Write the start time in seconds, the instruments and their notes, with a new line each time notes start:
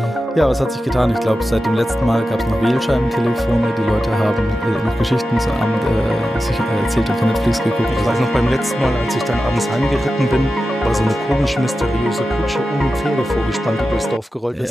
Already playing: felt piano G#3 F4 G#4 C#5 F5
0.03 synth arpeggio sound C#5
0.15 felt piano C#4, synth arpeggio sound F5
0.28 synth arpeggio sound C5
0.40 sub bass A#1, synth arpeggio sound A#4, felt piano C#5
0.64 string quartet D#3, felt piano A#3, synth arpeggio sound A#4
0.84 string quartet F4
0.89 sub bass A#1, felt piano F4, synth arpeggio sound A#5
1.02 synth arpeggio sound C#5
1.09 string quartet G#3
1.14 felt piano A#3, synth arpeggio sound F5
1.24 string quartet C#4, synth arpeggio sound C5
1.39 sub bass A#1, felt piano A#4, synth arpeggio sound A#4
1.64 felt piano A#3, synth arpeggio sound A#5
1.77 synth arpeggio sound C#5
1.89 sub bass A#1, felt piano C#5, synth arpeggio sound F5
2.02 synth arpeggio sound C5
2.14 felt piano A#3, synth arpeggio sound A#4
2.39 sub bass A#1, felt piano F4, synth arpeggio sound A#5
2.52 synth arpeggio sound C#5
2.63 felt piano A#3, synth arpeggio sound F5
2.77 synth arpeggio sound C5
2.89 sub bass A#1, felt piano A#4, synth arpeggio sound A#4
3.13 felt piano A#3, synth arpeggio sound A#5
3.26 synth arpeggio sound C#5
3.38 sub bass A#1, felt piano C#5, synth arpeggio sound F5
3.51 synth arpeggio sound C5
3.63 felt piano A#3, synth arpeggio sound A#4
3.88 sub bass A#1, felt piano F4, synth arpeggio sound A#5
4.01 synth arpeggio sound C#5
4.12 felt piano A#3, synth arpeggio sound F5
4.26 synth arpeggio sound C5
4.37 sub bass A#1, felt piano A#4, synth arpeggio sound A#4
4.62 felt piano A#3, synth arpeggio sound A#5
4.75 synth arpeggio sound C#5
4.87 sub bass A#1, felt piano F4, synth arpeggio sound F5
5.00 synth arpeggio sound C5
5.12 felt piano A#3, synth arpeggio sound A#4
5.36 sub bass A#1, felt piano A#4, synth arpeggio sound A#5
5.50 synth arpeggio sound C#5
5.61 felt piano A#3, synth arpeggio sound F5
5.74 synth arpeggio sound C5
5.85 sub bass A#1, synth arpeggio sound A#4, felt piano C#5
6.10 felt piano A#3, synth arpeggio sound A#5
6.23 synth arpeggio sound C#5
6.35 sub bass A#1, felt piano F4, synth arpeggio sound F5
6.48 synth arpeggio sound C5
6.59 felt piano A#3, synth arpeggio sound A#4
6.85 sub bass A#1, felt piano A#4, synth arpeggio sound A#5
6.98 synth arpeggio sound C#5
7.09 felt piano A#3, synth arpeggio sound F5
7.22 synth arpeggio sound C5
7.34 sub bass A#1, synth arpeggio sound A#4, felt piano C#5
7.59 felt piano A#3, synth arpeggio sound A#5
7.71 synth arpeggio sound C#5
7.84 sub bass A#1, felt piano F4, synth arpeggio sound F5
7.97 synth arpeggio sound C5
8.09 felt piano A#3, synth arpeggio sound A#4
8.34 sub bass A#1, felt piano A#4, synth arpeggio sound A#5
8.46 synth arpeggio sound C#5
8.59 felt piano G#3, synth arpeggio sound F5
8.71 synth arpeggio sound C5
8.83 sub bass A#1, felt piano F4, synth arpeggio sound A#4
9.07 felt piano G#3, synth arpeggio sound A#5
9.21 synth arpeggio sound C#5
9.33 sub bass A#1, felt piano G#4, synth arpeggio sound F5
9.45 synth arpeggio sound C5
9.57 felt piano G#3, synth arpeggio sound A#4
9.82 sub bass A#1, felt piano C#5, synth arpeggio sound A#5
9.95 synth arpeggio sound C#5
10.07 felt piano G#3, synth arpeggio sound F5
10.20 synth arpeggio sound C5
10.31 sub bass A#1, felt piano F4, synth arpeggio sound A#4
10.56 felt piano G#3, synth arpeggio sound A#5
10.69 synth arpeggio sound C#5
10.81 sub bass A#1, felt piano G#4, synth arpeggio sound F5
10.94 synth arpeggio sound C5
11.06 felt piano G#3, synth arpeggio sound A#4
11.31 sub bass A#1, felt piano C#5, synth arpeggio sound A#5
11.44 synth arpeggio sound C#5
11.56 felt piano G#3, synth arpeggio sound F5
11.69 synth arpeggio sound C5
11.81 sub bass A#1, felt piano F4, synth arpeggio sound A#4
12.05 felt piano G#3, synth arpeggio sound A#5
12.18 synth arpeggio sound C#5
12.30 sub bass A#1, felt piano G#4, synth arpeggio sound F5
12.43 synth arpeggio sound C5
12.55 felt piano G#3, synth arpeggio sound A#4
12.80 sub bass A#1, felt piano F4, synth arpeggio sound A#5
12.93 synth arpeggio sound C#5
13.05 felt piano G#3, synth arpeggio sound F5
13.18 synth arpeggio sound C5
13.29 sub bass A#1, felt piano G#4, synth arpeggio sound A#4
13.54 felt piano G#3, synth arpeggio sound A#5
13.67 synth arpeggio sound C#5
13.79 sub bass A#1, felt piano C#5, synth arpeggio sound F5
13.92 synth arpeggio sound C5
14.03 felt piano G#3, synth arpeggio sound A#4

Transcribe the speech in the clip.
Ja, was hat sich getan? Ich glaube, seit dem letzten Mal gab es noch Wählscheibentelefone. Die Leute haben äh, noch Geschichten zum Abend äh, sich äh, erzählt und Netflix geguckt. Ich also. weiß noch, beim letzten Mal, als ich dann abends heimgeritten bin, war so eine komisch mysteriöse Kutsche ohne Pferde vorgespannt, die durchs Dorf gerollt ist.